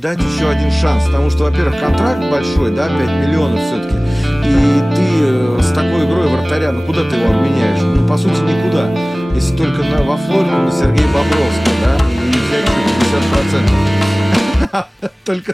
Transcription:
0.16 clean electric guitar D3, tine electric piano F3 C4
0.20 upright bass D2, tine electric piano D4
0.25 tine electric piano A4
0.38 clean electric guitar A3
0.87 clean electric guitar D4
1.05 clean electric guitar F3
1.54 clean electric guitar D3
1.73 clean electric guitar A3
1.84 tine electric piano C4 F4
1.89 upright bass E2, tine electric piano D4
1.94 tine electric piano A4
2.22 clean electric guitar D4
2.40 clean electric guitar F3
2.56 upright bass F2
2.86 clean electric guitar D3, tine electric piano F3 C4
2.92 tine electric piano D4 A4
3.08 clean electric guitar A3
3.56 clean electric guitar D4
3.75 clean electric guitar F3
3.91 upright bass A1
4.24 clean electric guitar D3
4.42 clean electric guitar A3
4.54 upright bass A2, tine electric piano F3 C4
4.60 tine electric piano D4 A4
4.91 clean electric guitar D4
5.10 clean electric guitar F3
5.55 tine electric piano F3 C4
5.59 upright bass F2, clean electric guitar D3, tine electric piano E4
5.64 tine electric piano A4
5.78 clean electric guitar A3
6.26 clean electric guitar D4
6.45 clean electric guitar F3
6.94 clean electric guitar D3
7.12 clean electric guitar A3
7.23 tine electric piano F3 C4
7.28 upright bass G2, tine electric piano E4
7.33 tine electric piano A4
7.62 clean electric guitar D4
7.80 clean electric guitar F3
7.95 upright bass A2
8.25 clean electric guitar D3, tine electric piano F3 C4
8.31 tine electric piano E4 A4
8.47 clean electric guitar A3
8.96 clean electric guitar D4
9.15 clean electric guitar F3
9.30 upright bass C2
9.63 clean electric guitar D3
9.82 clean electric guitar A3
9.98 upright bass D3
10.29 tine electric piano F3 C4 E4, clean electric guitar D4
10.34 tine electric piano D5
10.48 tine electric piano F3 C4 E4, clean electric guitar F3
10.53 tine electric piano A4
10.84 upright bass A2
10.94 clean electric guitar D3, tine electric piano G3 D4, kick, ride, darbuka tek
10.98 upright bass E2, tine electric piano E4
11.04 tine electric piano A#5
11.16 clean electric guitar A3
11.32 ride, darbuka tek
11.50 darbuka tek
11.65 clean electric guitar D4, snare, ride, darbuka tek
11.84 clean electric guitar E3, kick, darbuka tek
11.99 kick, ride, darbuka tek
12.18 darbuka tek
12.33 clean electric guitar D3, ride, darbuka tek
12.51 clean electric guitar A3
12.63 tine electric piano G3 D4, ride
12.67 upright bass F2, tine electric piano E4, darbuka tek
12.73 tine electric piano A#5
12.86 snare, darbuka tek
13.00 clean electric guitar D4, snare, ride, darbuka tek
13.19 clean electric guitar E3, snare
13.33 upright bass G2, snare, ride, darbuka tek
13.52 darbuka tek, darbuka dum
13.64 clean electric guitar D3, tine electric piano G3 D4, kick, ride
13.68 tine electric piano E4, darbuka tek
13.74 tine electric piano A#5
13.86 clean electric guitar A3, ride, darbuka dum
14.01 ride, darbuka tek
14.20 darbuka tek
14.34 clean electric guitar D4, snare, ride, darbuka tek
14.54 clean electric guitar E3, kick, darbuka tek

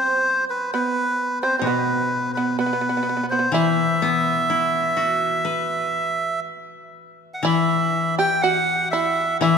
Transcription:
Already playing: koto F#3, shamisen C4, melodica C5
0.50 melodica B4
0.74 shamisen B3, melodica B4
1.42 shamisen C4, melodica C5
1.57 shamisen C4, melodica C5
1.62 koto B2, melodica B4
1.67 shamisen B3
2.34 shamisen B3, melodica B4
2.59 shamisen B3, melodica B4
2.66 shamisen B3
2.73 shamisen B3
2.81 shamisen B3
2.89 shamisen B3
2.97 shamisen B3
3.03 shamisen B3
3.09 shamisen B3
3.17 shamisen B3
3.23 shamisen B3
3.30 shamisen B3, melodica C5
3.39 shamisen B3
3.52 koto E3, shamisen E4, melodica E5
4.02 koto B3
4.50 koto E4
4.92 shamisen D#4
4.97 koto F#4
5.10 shamisen D4
5.28 shamisen C#4
5.45 shamisen C4, koto B4
7.34 melodica F#5
7.43 koto E3, shamisen E4, melodica E5
8.19 shamisen G4, melodica G5
8.42 shamisen F#4, melodica F#5
8.91 shamisen E4, melodica E5
9.41 koto E3, shamisen E4, melodica E5

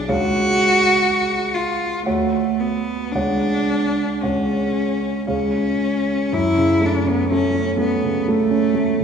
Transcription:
Already playing: grand piano B1 G#4 D5 G#5, cello D4
0.08 grand piano C#2 G#4 C#5 F5, cello F#4
1.54 cello F4
2.06 grand piano D2 F#4 C#5 F#5, cello A3
2.60 cello B3
3.12 grand piano C#2 G#4 C#5 F#5, cello D4
4.22 grand piano C#2 G#4 C#5 F#5, cello C#4
5.27 grand piano C#2 G#4 C#5 F5, cello C#4
6.33 grand piano F#2, cello E4
6.57 grand piano C#3
6.81 grand piano A3
6.86 cello D4
7.05 cello B3, grand piano C#4
7.31 grand piano A3, cello C#4
7.54 grand piano C#4
7.78 grand piano A3, cello B3
8.04 grand piano C#3
8.27 cello A3, grand piano A3
8.50 grand piano C#4
8.74 grand piano A3
9.00 grand piano C#3

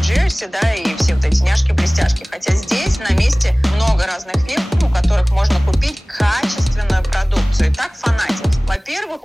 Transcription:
Already playing: fm bass D#2
0.16 fm bass A#1, closed hi-hat
0.30 closed hi-hat
0.39 closed hi-hat
0.62 kick, cross-stick, closed hi-hat
0.77 closed hi-hat
0.85 snare
1.00 kick, closed hi-hat
1.08 fm bass C2, closed hi-hat
1.23 closed hi-hat
1.32 fm bass C2, closed hi-hat
1.47 cross-stick
1.55 closed hi-hat
1.70 fm bass D#2
1.78 snare
2.01 fm bass A#1, kick, closed hi-hat
2.16 closed hi-hat
2.25 closed hi-hat
2.48 kick, cross-stick, closed hi-hat
2.63 closed hi-hat
2.71 snare
2.86 fm bass G1, kick, closed hi-hat
2.94 closed hi-hat
3.09 fm bass D#2, closed hi-hat
3.18 fm bass A#1, kick, closed hi-hat
3.33 cross-stick, closed hi-hat
3.41 closed hi-hat
3.56 fm bass C#2
3.64 snare
3.87 fm bass G#1, closed hi-hat
4.02 closed hi-hat
4.11 closed hi-hat
4.34 kick, cross-stick, closed hi-hat
4.49 closed hi-hat
4.57 snare
4.72 kick, closed hi-hat
4.80 fm bass A#1, closed hi-hat
4.95 closed hi-hat
5.04 fm bass A#1, closed hi-hat
5.19 cross-stick
5.27 closed hi-hat
5.42 fm bass C#2
5.50 snare
5.74 fm bass G#1, kick, closed hi-hat
5.88 closed hi-hat
5.97 closed hi-hat
6.20 kick, cross-stick, closed hi-hat
6.35 closed hi-hat
6.43 snare
6.58 kick, closed hi-hat
6.66 fm bass D#1, closed hi-hat
6.81 closed hi-hat
6.90 fm bass D#1, kick, closed hi-hat
7.05 cross-stick, closed hi-hat
7.13 closed hi-hat
7.28 fm bass F#1
7.36 snare
7.59 fm bass C#2, closed hi-hat
7.74 closed hi-hat
7.83 closed hi-hat
8.06 kick, cross-stick, closed hi-hat
8.21 closed hi-hat
8.29 snare
8.44 kick, closed hi-hat
8.53 fm bass D#1, closed hi-hat
8.68 closed hi-hat

